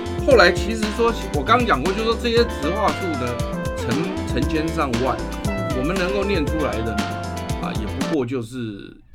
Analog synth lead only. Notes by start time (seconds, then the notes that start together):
Already playing: F4
2.63 D5
2.90 F5
3.15 E5
3.28 D5
3.54 C5
3.80 A4
3.93 G4
4.06 E4
5.47 E5
5.72 D5
5.98 C5
6.24 A4
6.49 C5
6.68 E5
6.75 F5
8.03 D5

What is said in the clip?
后来其实说，我刚刚讲过，就是说这些植化素呢，成成千上万了，我们能够念出来的呢，啊，也不过就是